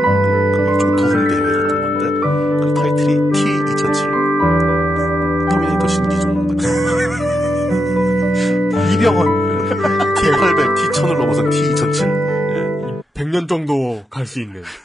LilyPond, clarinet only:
\new Staff \with { instrumentName = "Clarinet" } { \time 4/4 \key g \major \tempo 4 = 55 b'4 a'4 b'4 g'4~ | g'4.~ g'16 r16 b'8 d''8 b'4 | a'4 g'4 b'8 a'8 b'8. r16 | }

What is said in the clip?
그, 그 일종의 부흥 대회 같은 건데, 그 타이틀이 T2007. 네. 그 터미네이터 신기종 같죠. 이병헌. T800, T1000을 넘어선 T2007. 예. 100년 정도 갈 수 있는.